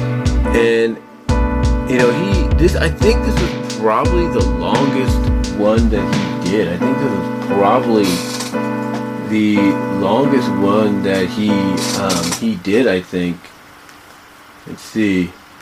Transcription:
0.00 0.18 B2 loud
0.00 0.33 B2 loud
0.00 1.26 B2 medium
0.00 0.33 A3 medium
0.00 1.26 A3 medium
0.00 0.34 D4 medium
0.00 1.26 D4 medium
0.00 0.34 B4 loud
0.25 0.52 B1 medium
0.25 kick loud
0.25 closed hi-hat medium
0.44 0.60 B2 medium
0.44 0.60 A3 medium
0.44 0.60 D4 medium
0.44 0.60 B4 loud
1.29 1.71 B1 loud
1.29 1.93 B2 medium
1.29 1.93 A3 medium
1.29 1.93 D4 medium
1.29 1.94 B4 loud
1.29 kick loud
1.29 closed hi-hat medium
1.63 kick medium
1.63 closed hi-hat medium
1.97 2.93 B2 medium
1.97 2.94 A3 medium
1.97 2.94 D4 medium
1.97 2.94 B4 loud
1.97 cross-stick medium
1.97 snare loud
1.97 closed hi-hat medium
2.32 kick loud
2.32 closed hi-hat medium
2.51 2.90 D2 medium
2.51 kick loud
2.68 closed hi-hat medium
3.00 3.43 B1 medium
3.00 3.81 B2 medium
3.00 3.81 A3 medium
3.00 3.82 D4 medium
3.00 3.82 B4 loud
3.00 kick medium
3.00 closed hi-hat medium
3.37 cross-stick medium
3.37 snare loud
3.37 closed hi-hat medium
3.70 closed hi-hat medium
4.03 4.68 B2 medium
4.03 4.68 A3 medium
4.03 4.69 D4 medium
4.03 4.69 B4 loud
4.03 kick loud
4.03 closed hi-hat medium
4.39 kick medium
4.39 closed hi-hat medium
4.72 5.85 B2 loud
4.72 5.85 A3 medium
4.72 5.85 D4 medium
4.72 5.86 B4 loud
4.72 cross-stick medium
4.72 snare loud
4.72 closed hi-hat medium
5.08 kick loud
5.08 closed hi-hat medium
5.27 kick loud
5.44 closed hi-hat medium
5.77 kick medium
5.77 closed hi-hat medium
5.95 6.74 B2 medium
5.95 6.74 A3 medium
5.95 6.75 D4 medium
5.95 6.75 B4 medium
6.13 cross-stick medium
6.13 snare loud
6.13 closed hi-hat medium
6.46 closed hi-hat medium
6.80 7.44 B2 medium
6.80 7.45 A3 medium
6.80 7.45 D4 medium
6.80 7.45 B4 loud
7.49 8.45 B2 medium
7.49 8.45 A3 medium
7.49 8.46 D4 medium
7.49 8.46 B4 loud
8.52 9.33 B2 medium
8.52 9.33 A3 medium
8.52 9.34 D4 medium
8.52 9.34 B4 loud
9.56 10.20 B2 loud
9.56 10.20 A3 medium
9.56 10.21 D4 medium
9.56 10.21 B4 loud
10.24 11.37 B2 loud
10.24 11.37 A3 medium
10.24 11.37 D4 medium
10.24 11.37 B4 loud
11.48 12.26 B2 medium
11.48 12.26 A3 medium
11.48 12.27 D4 medium
11.48 12.27 B4 medium

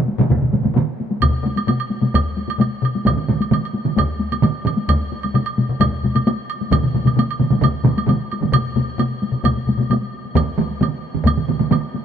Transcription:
0.08 taiko high medium
0.18 taiko low-mid loud
0.18 taiko mid loud
0.18 taiko high medium
0.29 taiko medium
0.29 taiko low-mid medium
0.29 taiko mid medium
0.29 taiko high medium
0.41 taiko low-mid medium
0.41 taiko mid medium
0.52 taiko low-mid medium
0.52 taiko mid medium
0.52 taiko high medium
0.63 taiko low-mid medium
0.63 taiko mid medium
0.63 taiko high medium
0.74 taiko low-mid medium
0.74 taiko mid medium
0.74 taiko high medium
1.00 taiko high soft
1.11 taiko high soft
1.20 taiko loud
1.20 taiko low-mid medium
1.20 taiko high medium
1.20 high woodblock medium
1.31 taiko low-mid medium
1.43 taiko low-mid loud
1.43 taiko high medium
1.56 taiko high medium
1.56 high woodblock soft
1.67 taiko low-mid loud
1.67 taiko high medium
1.67 high woodblock soft
1.80 high woodblock soft
1.90 taiko high medium
2.01 taiko low-mid medium
2.01 taiko high medium
2.14 taiko loud
2.14 taiko high medium
2.14 high woodblock medium
2.37 taiko high soft
2.48 taiko high medium
2.48 high woodblock soft
2.58 taiko low-mid loud
2.58 taiko high medium
2.58 high woodblock soft
2.82 taiko low-mid medium
2.82 high woodblock soft
2.95 taiko high medium
3.06 taiko loud
3.06 taiko mid medium
3.06 taiko high medium
3.06 high woodblock medium
3.17 taiko mid medium
3.28 taiko mid medium
3.28 taiko high medium
3.40 taiko high soft
3.40 high woodblock soft
3.51 taiko mid medium
3.51 taiko high medium
3.51 high woodblock soft
3.65 high woodblock soft
3.74 taiko high soft
3.85 taiko mid medium
3.85 taiko high medium
3.96 taiko loud
3.96 taiko high medium
3.96 high woodblock medium
4.20 taiko high medium
4.32 taiko high medium
4.32 high woodblock soft
4.42 taiko mid loud
4.42 taiko high medium
4.42 high woodblock soft
4.65 taiko mid loud
4.65 high woodblock soft
4.77 taiko high medium
4.88 taiko loud
4.88 taiko high medium
4.88 high woodblock medium
5.12 taiko high medium
5.23 taiko high soft
5.23 high woodblock soft
5.34 taiko low-mid loud
5.34 taiko high medium
5.34 high woodblock soft
5.46 high woodblock soft
5.58 taiko low-mid medium
5.58 taiko high medium
5.69 taiko low-mid medium
5.80 taiko loud
5.80 taiko low-mid medium
5.80 taiko high medium
5.80 high woodblock medium
5.92 taiko low-mid medium
6.03 taiko low-mid medium
6.03 taiko high medium
6.15 taiko low-mid medium
6.15 taiko high medium
6.15 high woodblock soft
6.27 taiko high medium
6.27 high woodblock soft
6.50 high woodblock soft
6.61 taiko high medium
6.71 taiko loud
6.71 taiko low-mid medium
6.71 taiko mid medium
6.71 taiko high medium
6.71 high woodblock medium
6.83 taiko low-mid medium
6.83 taiko mid medium
6.94 taiko low-mid medium
6.94 taiko mid medium
6.94 taiko high medium
7.05 taiko low-mid medium
7.05 taiko mid medium
7.05 taiko high medium
7.05 high woodblock soft
7.16 taiko low-mid medium
7.16 taiko mid medium
7.16 taiko high medium
7.16 high woodblock soft
7.31 high woodblock soft
7.39 taiko low-mid medium
7.39 taiko mid medium
7.39 taiko high medium
7.50 taiko low-mid medium
7.50 taiko mid medium
7.50 taiko high medium
7.61 taiko loud
7.61 taiko low-mid loud
7.61 taiko mid loud
7.61 taiko high medium
7.61 high woodblock medium
7.84 taiko low-mid medium
7.84 taiko mid loud
7.84 taiko high medium
7.98 taiko high medium
7.98 high woodblock soft
8.06 taiko low-mid loud
8.06 taiko mid medium
8.06 taiko high medium
8.06 high woodblock soft
8.32 taiko high soft
8.32 high woodblock soft
8.41 taiko low-mid medium
8.41 taiko mid medium
8.41 taiko high soft
8.53 taiko loud
8.53 taiko low-mid loud
8.53 taiko high medium
8.53 high woodblock medium
8.76 taiko low-mid loud
8.76 taiko high medium
8.89 taiko high soft
8.98 taiko low-mid loud
8.98 taiko high medium
8.98 high woodblock soft
9.11 taiko high soft
9.23 taiko high medium
9.32 taiko low-mid medium
9.32 taiko high soft
9.44 taiko loud
9.44 taiko low-mid medium
9.44 taiko high medium
9.44 high woodblock medium
9.55 taiko low-mid medium
9.55 taiko high soft
9.67 taiko low-mid medium
9.67 taiko high medium
9.78 taiko low-mid medium
9.78 taiko high medium
9.90 taiko low-mid medium
9.90 taiko high medium
9.90 high woodblock soft
10.02 taiko high soft
10.25 taiko high soft
10.35 taiko loud
10.35 taiko mid loud
10.35 taiko high medium
10.35 high woodblock medium
10.47 taiko high soft
10.58 taiko mid loud
10.58 taiko high medium
10.71 taiko high soft
10.81 taiko mid loud
10.81 taiko high medium
10.81 high woodblock soft
10.93 taiko high soft
11.15 taiko mid medium
11.15 taiko high soft
11.25 taiko loud
11.25 taiko mid medium
11.25 taiko high medium
11.25 high woodblock medium
11.37 taiko mid medium
11.37 taiko high soft
11.49 taiko mid medium
11.49 taiko high medium
11.60 taiko mid medium
11.60 taiko high medium
11.71 taiko mid loud
11.71 taiko high medium
11.71 high woodblock soft
11.83 taiko high soft
11.94 taiko high medium

